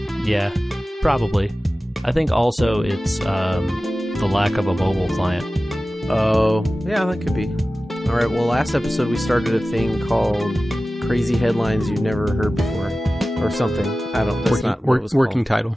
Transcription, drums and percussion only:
0.09 closed hi-hat
0.25 closed hi-hat
0.40 closed hi-hat
0.55 kick, closed hi-hat
0.71 cross-stick, closed hi-hat
0.87 closed hi-hat
1.02 closed hi-hat
1.18 closed hi-hat
1.34 kick, closed hi-hat
1.49 closed hi-hat
1.65 kick, closed hi-hat
1.81 closed hi-hat
1.96 cross-stick, closed hi-hat
2.12 closed hi-hat
2.27 kick, closed hi-hat
2.43 closed hi-hat
2.59 kick, closed hi-hat
2.75 closed hi-hat
2.90 closed hi-hat
3.05 kick, closed hi-hat
3.21 cross-stick, closed hi-hat
3.37 closed hi-hat
3.53 closed hi-hat
3.68 closed hi-hat
3.84 closed hi-hat
4.00 closed hi-hat
4.15 closed hi-hat
4.31 closed hi-hat
4.46 cross-stick, closed hi-hat
4.62 closed hi-hat
4.77 closed hi-hat
4.94 closed hi-hat
5.09 closed hi-hat
5.25 closed hi-hat
5.40 closed hi-hat
5.56 kick, closed hi-hat
5.71 cross-stick, closed hi-hat
5.87 closed hi-hat
6.03 closed hi-hat
6.18 closed hi-hat
6.34 kick, closed hi-hat
6.50 closed hi-hat
6.65 kick, closed hi-hat
6.81 closed hi-hat
6.96 cross-stick, closed hi-hat
7.12 closed hi-hat
7.27 kick, closed hi-hat
7.43 closed hi-hat
7.59 kick, closed hi-hat
7.75 closed hi-hat
7.90 closed hi-hat
8.06 kick, closed hi-hat
8.21 cross-stick, closed hi-hat
8.37 closed hi-hat
8.53 closed hi-hat
8.68 closed hi-hat
8.84 closed hi-hat
9.00 closed hi-hat
9.15 closed hi-hat
9.31 closed hi-hat
9.46 cross-stick, closed hi-hat
9.62 closed hi-hat
9.77 closed hi-hat
9.93 closed hi-hat
10.09 closed hi-hat
10.24 closed hi-hat
10.40 closed hi-hat
10.55 kick, closed hi-hat
10.71 cross-stick, closed hi-hat
10.87 closed hi-hat
11.03 closed hi-hat
11.18 closed hi-hat
11.34 kick, snare, closed hi-hat
11.49 snare, closed hi-hat
11.65 closed hi-hat
11.81 closed hi-hat, high tom
11.96 closed hi-hat, mid tom
12.12 closed hi-hat
12.27 closed hi-hat, floor tom
12.43 closed hi-hat, floor tom
12.59 kick, closed hi-hat, crash
12.74 closed hi-hat
12.90 closed hi-hat
13.05 kick, closed hi-hat
13.21 snare, closed hi-hat, tambourine
13.37 closed hi-hat
13.52 closed hi-hat
13.68 closed hi-hat
13.84 closed hi-hat
13.99 closed hi-hat
14.15 closed hi-hat
14.31 closed hi-hat
14.46 snare, closed hi-hat, tambourine

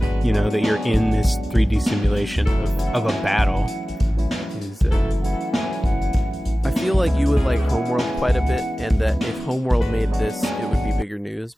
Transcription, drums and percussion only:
0.02 kick, closed hi-hat
0.21 closed hi-hat
0.34 closed hi-hat
0.50 closed hi-hat
0.64 snare
0.82 closed hi-hat
0.94 kick, closed hi-hat
1.11 closed hi-hat
1.23 kick, closed hi-hat
1.43 closed hi-hat
1.55 kick, closed hi-hat
1.73 closed hi-hat
1.86 snare
2.04 kick, closed hi-hat
2.16 closed hi-hat
2.35 closed hi-hat
2.47 kick, closed hi-hat
2.65 closed hi-hat
2.79 closed hi-hat
2.95 closed hi-hat
3.08 snare
3.27 closed hi-hat
3.39 kick, closed hi-hat
3.56 closed hi-hat
3.67 closed hi-hat
3.88 closed hi-hat
4.00 kick, closed hi-hat
4.18 closed hi-hat
4.31 snare
4.50 closed hi-hat
4.61 closed hi-hat
4.80 kick, closed hi-hat
4.92 kick, closed hi-hat
5.10 closed hi-hat
5.24 closed hi-hat
5.40 closed hi-hat
5.54 snare
5.72 closed hi-hat
5.84 kick, closed hi-hat
6.01 closed hi-hat
6.13 kick, closed hi-hat
6.33 closed hi-hat
6.45 closed hi-hat
6.63 closed hi-hat
6.76 snare
6.94 kick, closed hi-hat
7.06 closed hi-hat
7.25 closed hi-hat
7.37 kick, closed hi-hat
7.55 closed hi-hat
7.69 closed hi-hat
7.85 closed hi-hat
7.98 snare
8.17 closed hi-hat
8.29 kick, closed hi-hat
8.46 closed hi-hat
8.58 closed hi-hat
8.78 closed hi-hat
8.90 kick, closed hi-hat
9.08 closed hi-hat
9.21 snare
9.40 closed hi-hat
9.51 closed hi-hat
9.70 kick, closed hi-hat
9.82 kick, closed hi-hat
10.00 closed hi-hat
10.13 closed hi-hat
10.29 closed hi-hat
10.43 snare
10.61 closed hi-hat
10.73 kick, closed hi-hat
10.90 closed hi-hat

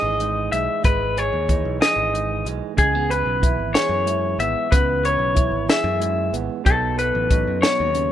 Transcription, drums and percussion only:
0.20 closed hi-hat
0.53 closed hi-hat
0.84 kick, closed hi-hat
1.17 closed hi-hat
1.49 kick, closed hi-hat
1.82 snare, closed hi-hat
2.15 closed hi-hat
2.46 closed hi-hat
2.78 kick, closed hi-hat
3.11 closed hi-hat
3.43 kick, closed hi-hat
3.75 snare, closed hi-hat
4.07 closed hi-hat
4.40 closed hi-hat
4.72 kick, closed hi-hat
5.05 closed hi-hat
5.36 kick, closed hi-hat
5.69 snare, closed hi-hat
6.02 closed hi-hat
6.34 closed hi-hat
6.66 kick, closed hi-hat
6.99 closed hi-hat
7.31 kick, closed hi-hat
7.63 snare, closed hi-hat
7.95 closed hi-hat

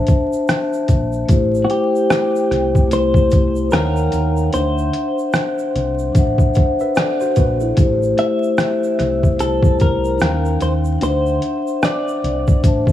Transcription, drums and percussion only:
0.07 kick, closed hi-hat, shaker
0.33 shaker
0.48 cross-stick, closed hi-hat, shaker
0.73 shaker
0.88 kick, closed hi-hat, shaker
1.13 shaker
1.29 kick, closed hi-hat, shaker
1.55 shaker
1.70 closed hi-hat
1.96 shaker
2.10 cross-stick, closed hi-hat, shaker
2.36 shaker
2.51 cross-stick, closed hi-hat
2.75 kick, shaker
2.91 closed hi-hat, shaker
3.14 kick, shaker
3.31 kick, closed hi-hat, shaker
3.56 shaker
3.71 cross-stick, closed hi-hat, shaker
3.97 shaker
4.12 closed hi-hat, shaker
4.37 shaker
4.53 closed hi-hat, shaker
4.78 shaker
4.93 closed hi-hat
5.19 shaker
5.33 cross-stick, closed hi-hat, shaker
5.59 shaker
5.76 closed hi-hat
5.99 shaker
6.15 kick, closed hi-hat, shaker
6.38 kick, shaker
6.55 kick, closed hi-hat, shaker
6.80 shaker
6.95 cross-stick, closed hi-hat, shaker
7.21 shaker
7.36 kick, closed hi-hat, shaker
7.60 shaker
7.77 kick, closed hi-hat, shaker
8.03 shaker
8.18 closed hi-hat
8.43 shaker
8.58 cross-stick, closed hi-hat, shaker
8.84 shaker
8.99 cross-stick, closed hi-hat
9.23 kick, shaker
9.39 closed hi-hat, shaker
9.63 kick, shaker
9.79 kick, closed hi-hat, shaker
10.04 shaker
10.20 cross-stick, closed hi-hat, shaker
10.45 shaker
10.61 closed hi-hat, shaker
10.85 shaker
11.01 closed hi-hat, shaker
11.26 shaker
11.42 closed hi-hat
11.67 shaker
11.83 cross-stick, closed hi-hat, shaker
12.08 shaker
12.24 closed hi-hat
12.48 kick, shaker
12.64 kick, closed hi-hat, shaker
12.87 kick, shaker

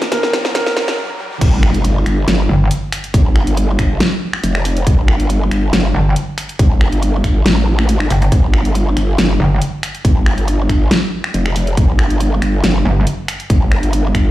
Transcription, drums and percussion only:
0.02 snare, closed hi-hat
0.12 kick, snare, closed hi-hat
0.23 snare
0.33 snare, closed hi-hat
0.45 snare
0.55 kick, snare, closed hi-hat
0.66 snare
0.77 snare
0.88 snare
1.41 kick, closed hi-hat, crash
1.63 finger snap
1.74 closed hi-hat
1.85 closed hi-hat
2.06 finger snap, closed hi-hat
2.28 snare, closed hi-hat
2.71 closed hi-hat
2.92 finger snap, open hi-hat
3.04 closed hi-hat
3.14 kick, closed hi-hat
3.36 finger snap
3.47 closed hi-hat
3.57 closed hi-hat
3.79 finger snap, kick, closed hi-hat
4.00 snare, closed hi-hat
4.33 finger snap
4.44 closed hi-hat
4.55 finger snap
4.65 open hi-hat
4.77 closed hi-hat
4.87 kick, closed hi-hat
5.08 finger snap
5.20 closed hi-hat
5.30 closed hi-hat
5.51 finger snap, closed hi-hat
5.73 snare, closed hi-hat
6.16 closed hi-hat
6.38 finger snap, open hi-hat
6.49 closed hi-hat
6.59 kick, closed hi-hat
6.81 finger snap
6.92 closed hi-hat
7.03 closed hi-hat
7.24 finger snap, kick, closed hi-hat
7.46 snare, closed hi-hat
7.79 finger snap
7.89 closed hi-hat
8.00 finger snap
8.10 open hi-hat
8.22 closed hi-hat
8.32 kick, closed hi-hat
8.54 finger snap
8.65 closed hi-hat
8.75 closed hi-hat
8.97 finger snap, closed hi-hat
9.18 snare, closed hi-hat
9.62 closed hi-hat
9.83 finger snap, open hi-hat
9.95 closed hi-hat
10.05 kick, closed hi-hat
10.26 finger snap
10.38 closed hi-hat
10.48 closed hi-hat
10.69 finger snap, kick, closed hi-hat
10.91 snare, closed hi-hat
11.24 finger snap
11.34 closed hi-hat
11.46 finger snap
11.56 open hi-hat
11.67 closed hi-hat
11.77 kick, closed hi-hat
11.99 finger snap
12.10 closed hi-hat
12.20 closed hi-hat
12.42 finger snap, closed hi-hat
12.64 snare, closed hi-hat
13.07 closed hi-hat
13.28 finger snap, open hi-hat
13.40 closed hi-hat
13.50 kick, closed hi-hat
13.72 finger snap
13.83 closed hi-hat
13.93 closed hi-hat
14.15 finger snap, kick, closed hi-hat

